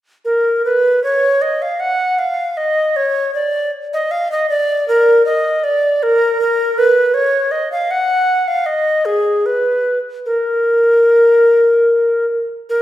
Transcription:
0, 0, Header, 1, 2, 480
1, 0, Start_track
1, 0, Tempo, 777202
1, 159, Time_signature, 4, 2, 24, 8
1, 2074, Tempo, 759494
1, 5434, Tempo, 806452
1, 7900, End_track
2, 0, Start_track
2, 0, Title_t, "Recorder"
2, 0, Program_c, 0, 74
2, 154, Note_on_c, 0, 70, 64
2, 385, Note_off_c, 0, 70, 0
2, 402, Note_on_c, 0, 71, 70
2, 637, Note_off_c, 0, 71, 0
2, 641, Note_on_c, 0, 73, 71
2, 875, Note_on_c, 0, 75, 73
2, 884, Note_off_c, 0, 73, 0
2, 1000, Note_on_c, 0, 77, 68
2, 1010, Note_off_c, 0, 75, 0
2, 1112, Note_on_c, 0, 78, 83
2, 1121, Note_off_c, 0, 77, 0
2, 1350, Note_on_c, 0, 77, 71
2, 1359, Note_off_c, 0, 78, 0
2, 1589, Note_on_c, 0, 75, 82
2, 1598, Note_off_c, 0, 77, 0
2, 1830, Note_on_c, 0, 73, 80
2, 1839, Note_off_c, 0, 75, 0
2, 2062, Note_off_c, 0, 73, 0
2, 2066, Note_on_c, 0, 74, 82
2, 2295, Note_off_c, 0, 74, 0
2, 2438, Note_on_c, 0, 75, 82
2, 2551, Note_on_c, 0, 77, 98
2, 2560, Note_off_c, 0, 75, 0
2, 2674, Note_off_c, 0, 77, 0
2, 2681, Note_on_c, 0, 75, 87
2, 2788, Note_off_c, 0, 75, 0
2, 2792, Note_on_c, 0, 74, 97
2, 3030, Note_off_c, 0, 74, 0
2, 3037, Note_on_c, 0, 70, 87
2, 3270, Note_off_c, 0, 70, 0
2, 3274, Note_on_c, 0, 75, 84
2, 3514, Note_on_c, 0, 74, 77
2, 3523, Note_off_c, 0, 75, 0
2, 3762, Note_on_c, 0, 70, 90
2, 3771, Note_off_c, 0, 74, 0
2, 3999, Note_off_c, 0, 70, 0
2, 4003, Note_on_c, 0, 70, 101
2, 4236, Note_on_c, 0, 71, 93
2, 4246, Note_off_c, 0, 70, 0
2, 4465, Note_on_c, 0, 73, 91
2, 4474, Note_off_c, 0, 71, 0
2, 4700, Note_on_c, 0, 75, 82
2, 4710, Note_off_c, 0, 73, 0
2, 4825, Note_off_c, 0, 75, 0
2, 4830, Note_on_c, 0, 77, 77
2, 4949, Note_on_c, 0, 78, 91
2, 4959, Note_off_c, 0, 77, 0
2, 5309, Note_on_c, 0, 77, 75
2, 5318, Note_off_c, 0, 78, 0
2, 5425, Note_on_c, 0, 75, 75
2, 5435, Note_off_c, 0, 77, 0
2, 5659, Note_on_c, 0, 68, 61
2, 5668, Note_off_c, 0, 75, 0
2, 5901, Note_on_c, 0, 71, 55
2, 5909, Note_off_c, 0, 68, 0
2, 6215, Note_off_c, 0, 71, 0
2, 6377, Note_on_c, 0, 70, 53
2, 7566, Note_off_c, 0, 70, 0
2, 7827, Note_on_c, 0, 70, 73
2, 7900, Note_off_c, 0, 70, 0
2, 7900, End_track
0, 0, End_of_file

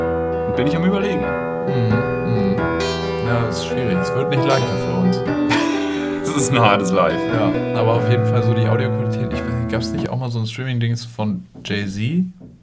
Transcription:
0, 0, Header, 1, 3, 480
1, 0, Start_track
1, 0, Key_signature, 1, "minor"
1, 0, Tempo, 674157
1, 1833, Time_signature, 4, 2, 24, 8
1, 7162, End_track
2, 0, Start_track
2, 0, Title_t, "Steel-string acoustic guitar"
2, 0, Program_c, 0, 25
2, 0, Note_on_c, 0, 40, 66
2, 0, Note_on_c, 0, 52, 46
2, 0, Note_on_c, 0, 55, 48
2, 0, Note_on_c, 0, 59, 90
2, 227, Note_off_c, 0, 55, 0
2, 230, Note_on_c, 0, 55, 46
2, 381, Note_off_c, 0, 40, 0
2, 384, Note_on_c, 0, 40, 64
2, 506, Note_off_c, 0, 52, 0
2, 710, Note_off_c, 0, 59, 0
2, 718, Note_on_c, 0, 59, 42
2, 870, Note_off_c, 0, 40, 0
2, 873, Note_on_c, 0, 40, 64
2, 1191, Note_on_c, 0, 67, 44
2, 1350, Note_off_c, 0, 40, 0
2, 1353, Note_on_c, 0, 40, 73
2, 1359, Note_off_c, 0, 59, 0
2, 1362, Note_on_c, 0, 59, 51
2, 1677, Note_off_c, 0, 67, 0
2, 1679, Note_on_c, 0, 67, 47
2, 1831, Note_off_c, 0, 40, 0
2, 1834, Note_on_c, 0, 40, 72
2, 1836, Note_off_c, 0, 67, 0
2, 1838, Note_on_c, 0, 64, 60
2, 1994, Note_off_c, 0, 64, 0
2, 1994, Note_on_c, 0, 67, 49
2, 2148, Note_off_c, 0, 55, 0
2, 2150, Note_on_c, 0, 55, 56
2, 2313, Note_off_c, 0, 40, 0
2, 2316, Note_on_c, 0, 40, 66
2, 2632, Note_off_c, 0, 59, 0
2, 2634, Note_on_c, 0, 59, 56
2, 2797, Note_off_c, 0, 40, 0
2, 2800, Note_on_c, 0, 40, 59
2, 3105, Note_off_c, 0, 67, 0
2, 3108, Note_on_c, 0, 64, 56
2, 3201, Note_off_c, 0, 64, 0
2, 3201, Note_on_c, 0, 67, 52
2, 3271, Note_off_c, 0, 40, 0
2, 3274, Note_off_c, 0, 59, 0
2, 3279, Note_on_c, 0, 40, 69
2, 3283, Note_on_c, 0, 59, 58
2, 3585, Note_off_c, 0, 67, 0
2, 3593, Note_on_c, 0, 67, 57
2, 3738, Note_off_c, 0, 67, 0
2, 3744, Note_off_c, 0, 40, 0
2, 3752, Note_on_c, 0, 40, 71
2, 3753, Note_off_c, 0, 59, 0
2, 3756, Note_on_c, 0, 62, 89
2, 3936, Note_on_c, 0, 64, 79
2, 4067, Note_off_c, 0, 55, 0
2, 4074, Note_on_c, 0, 55, 43
2, 4082, Note_off_c, 0, 64, 0
2, 4085, Note_on_c, 0, 67, 82
2, 4231, Note_off_c, 0, 40, 0
2, 4239, Note_on_c, 0, 40, 62
2, 4394, Note_off_c, 0, 62, 0
2, 4555, Note_on_c, 0, 59, 43
2, 4705, Note_off_c, 0, 40, 0
2, 4714, Note_on_c, 0, 40, 55
2, 5009, Note_off_c, 0, 59, 0
2, 5018, Note_on_c, 0, 59, 42
2, 5041, Note_off_c, 0, 67, 0
2, 5053, Note_on_c, 0, 64, 87
2, 5186, Note_off_c, 0, 40, 0
2, 5189, Note_on_c, 0, 42, 60
2, 5191, Note_off_c, 0, 59, 0
2, 5221, Note_on_c, 0, 62, 85
2, 5368, Note_off_c, 0, 62, 0
2, 5370, Note_on_c, 0, 59, 84
2, 5503, Note_off_c, 0, 42, 0
2, 5509, Note_on_c, 0, 43, 59
2, 5676, Note_on_c, 0, 45, 65
2, 5678, Note_off_c, 0, 43, 0
2, 5681, Note_off_c, 0, 55, 0
2, 5684, Note_on_c, 0, 57, 43
2, 5685, Note_off_c, 0, 64, 0
2, 5982, Note_off_c, 0, 57, 0
2, 5991, Note_on_c, 0, 57, 43
2, 6141, Note_off_c, 0, 45, 0
2, 6150, Note_on_c, 0, 45, 67
2, 6627, Note_off_c, 0, 45, 0
2, 6635, Note_on_c, 0, 45, 68
2, 6806, Note_off_c, 0, 59, 0
2, 7162, Note_off_c, 0, 45, 0
2, 7162, Note_off_c, 0, 57, 0
2, 7162, End_track
3, 0, Start_track
3, 0, Title_t, "Upright bass"
3, 0, Program_c, 1, 32
3, 0, Note_on_c, 1, 40, 89
3, 877, Note_off_c, 1, 40, 0
3, 877, Note_on_c, 1, 35, 85
3, 1327, Note_off_c, 1, 35, 0
3, 1356, Note_on_c, 1, 35, 91
3, 1806, Note_off_c, 1, 35, 0
3, 1833, Note_on_c, 1, 40, 91
3, 2793, Note_off_c, 1, 40, 0
3, 2793, Note_on_c, 1, 35, 89
3, 3244, Note_off_c, 1, 35, 0
3, 3262, Note_on_c, 1, 35, 82
3, 3719, Note_off_c, 1, 35, 0
3, 3741, Note_on_c, 1, 40, 83
3, 4703, Note_off_c, 1, 40, 0
3, 4703, Note_on_c, 1, 35, 76
3, 5161, Note_off_c, 1, 35, 0
3, 5187, Note_on_c, 1, 35, 84
3, 5644, Note_off_c, 1, 35, 0
3, 5658, Note_on_c, 1, 33, 80
3, 6626, Note_off_c, 1, 33, 0
3, 6626, Note_on_c, 1, 40, 80
3, 7085, Note_off_c, 1, 40, 0
3, 7106, Note_on_c, 1, 30, 94
3, 7162, Note_off_c, 1, 30, 0
3, 7162, End_track
0, 0, End_of_file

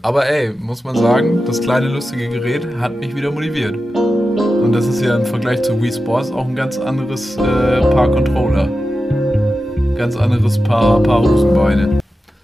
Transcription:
0, 0, Header, 1, 4, 480
1, 0, Start_track
1, 0, Tempo, 857143
1, 538, Time_signature, 4, 2, 24, 8
1, 6722, End_track
2, 0, Start_track
2, 0, Title_t, "FM electric piano"
2, 0, Program_c, 0, 5
2, 527, Note_on_c, 0, 56, 73
2, 530, Note_on_c, 0, 58, 68
2, 536, Note_on_c, 0, 61, 67
2, 539, Note_on_c, 0, 65, 70
2, 544, Note_on_c, 0, 70, 81
2, 643, Control_c, 0, 64, 127
2, 2187, Note_off_c, 0, 56, 0
2, 2188, Note_off_c, 0, 58, 0
2, 2191, Note_off_c, 0, 61, 0
2, 2192, Note_off_c, 0, 65, 0
2, 2195, Note_off_c, 0, 70, 0
2, 2209, Note_on_c, 0, 56, 68
2, 2212, Note_on_c, 0, 58, 61
2, 2214, Note_on_c, 0, 61, 62
2, 2217, Note_on_c, 0, 65, 64
2, 2219, Note_on_c, 0, 70, 74
2, 2428, Note_off_c, 0, 56, 0
2, 2429, Note_off_c, 0, 58, 0
2, 2430, Note_off_c, 0, 61, 0
2, 2431, Note_off_c, 0, 65, 0
2, 2432, Note_off_c, 0, 70, 0
2, 2446, Note_on_c, 0, 56, 76
2, 2450, Note_on_c, 0, 60, 70
2, 2453, Note_on_c, 0, 63, 69
2, 2457, Note_on_c, 0, 65, 68
2, 2462, Note_on_c, 0, 72, 82
2, 2466, Control_c, 0, 64, 0
2, 2568, Control_c, 0, 64, 127
2, 4106, Note_off_c, 0, 56, 0
2, 4108, Note_off_c, 0, 60, 0
2, 4109, Note_off_c, 0, 63, 0
2, 4111, Note_off_c, 0, 65, 0
2, 4114, Note_off_c, 0, 72, 0
2, 4133, Note_on_c, 0, 56, 71
2, 4134, Note_on_c, 0, 61, 61
2, 4138, Note_on_c, 0, 63, 63
2, 4140, Note_on_c, 0, 65, 64
2, 4142, Note_on_c, 0, 72, 77
2, 4146, Control_c, 0, 64, 0
2, 4249, Control_c, 0, 64, 127
2, 4349, Note_off_c, 0, 56, 0
2, 4350, Note_off_c, 0, 61, 0
2, 4352, Note_off_c, 0, 63, 0
2, 4353, Note_off_c, 0, 65, 0
2, 4354, Note_off_c, 0, 72, 0
2, 4370, Note_on_c, 0, 56, 78
2, 4373, Note_on_c, 0, 61, 71
2, 4378, Note_on_c, 0, 63, 72
2, 4381, Note_on_c, 0, 65, 72
2, 4385, Note_on_c, 0, 72, 85
2, 6028, Note_off_c, 0, 56, 0
2, 6030, Note_off_c, 0, 61, 0
2, 6032, Note_off_c, 0, 63, 0
2, 6033, Note_off_c, 0, 65, 0
2, 6036, Note_off_c, 0, 72, 0
2, 6052, Note_on_c, 0, 56, 70
2, 6053, Note_on_c, 0, 61, 62
2, 6055, Note_on_c, 0, 63, 65
2, 6058, Note_on_c, 0, 65, 65
2, 6060, Note_on_c, 0, 72, 76
2, 6269, Note_off_c, 0, 56, 0
2, 6270, Note_off_c, 0, 61, 0
2, 6270, Note_off_c, 0, 63, 0
2, 6272, Note_off_c, 0, 65, 0
2, 6273, Note_off_c, 0, 72, 0
2, 6286, Note_on_c, 0, 56, 80
2, 6290, Note_on_c, 0, 61, 71
2, 6294, Note_on_c, 0, 63, 73
2, 6300, Note_on_c, 0, 65, 71
2, 6303, Note_on_c, 0, 72, 86
2, 6722, Note_off_c, 0, 56, 0
2, 6722, Note_off_c, 0, 61, 0
2, 6722, Note_off_c, 0, 63, 0
2, 6722, Note_off_c, 0, 65, 0
2, 6722, Note_off_c, 0, 72, 0
2, 6722, End_track
3, 0, Start_track
3, 0, Title_t, "Fretless electric bass"
3, 0, Program_c, 1, 35
3, 4378, Note_on_c, 1, 37, 90
3, 4699, Note_off_c, 1, 37, 0
3, 4750, Note_on_c, 1, 37, 85
3, 4832, Note_off_c, 1, 37, 0
3, 5098, Note_on_c, 1, 49, 86
3, 5198, Note_off_c, 1, 49, 0
3, 5230, Note_on_c, 1, 44, 95
3, 5312, Note_off_c, 1, 44, 0
3, 5469, Note_on_c, 1, 37, 83
3, 5551, Note_off_c, 1, 37, 0
3, 5709, Note_on_c, 1, 44, 86
3, 5791, Note_off_c, 1, 44, 0
3, 5817, Note_on_c, 1, 44, 92
3, 6005, Note_off_c, 1, 44, 0
3, 6059, Note_on_c, 1, 32, 90
3, 6246, Note_off_c, 1, 32, 0
3, 6298, Note_on_c, 1, 37, 93
3, 6619, Note_off_c, 1, 37, 0
3, 6671, Note_on_c, 1, 37, 84
3, 6722, Note_off_c, 1, 37, 0
3, 6722, End_track
4, 0, Start_track
4, 0, Title_t, "Muted fretless electric bass strokes"
4, 5338, Note_on_c, 9, 29, 42
4, 5394, Note_off_c, 9, 29, 0
4, 6722, End_track
0, 0, End_of_file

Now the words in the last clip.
Aber ey, muss man sagen, das kleine lustige Gerät hat mich wieder motiviert. Und das ist ja im Vergleich zu Wii Sports auch ein ganz anderes äh, Paar Controller. Ganz anderes Paar, Paar Hosenbeine.